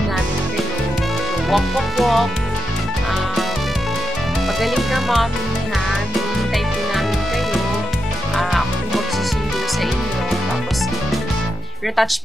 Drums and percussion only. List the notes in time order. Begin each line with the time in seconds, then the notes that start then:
0.18 kick, crash
0.38 ride
0.58 snare, ride
0.78 ride
0.97 kick, ride
1.18 ride
1.38 ride
1.57 kick, ride
1.77 ride
1.98 snare, ride
2.17 ride
2.36 kick, ride
2.56 ride
2.76 snare, ride
2.96 kick, ride
3.16 ride
3.36 snare, ride
3.56 ride
3.75 kick, ride
3.96 snare, ride
4.15 ride
4.35 kick, ride
4.56 ride
4.76 snare, ride
4.95 ride
5.15 kick, ride
5.36 snare, ride
5.55 ride
5.75 kick, crash
5.95 ride
6.14 snare, ride
6.35 snare, ride
6.54 kick, ride
6.74 snare, ride
6.94 snare, ride
7.14 kick, ride
7.34 ride
7.54 snare, ride
7.74 ride
7.93 kick, ride
8.13 snare, ride
8.34 ride
8.53 kick, ride
8.73 ride
8.93 snare, ride
9.13 ride
9.32 kick, ride
9.52 snare, ride
9.73 ride
9.92 kick, ride
10.12 ride
10.31 snare, ride
10.50 ride
10.71 kick, high tom
10.92 snare
11.12 snare
11.30 kick, crash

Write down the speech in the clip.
namin kayo. So, walk, walk, walk. Um, pagaling ka, Mommy, ha? Hinihintay po namin kayo. Ah, ako pong magsusundo sa inyo. Tapos, retouch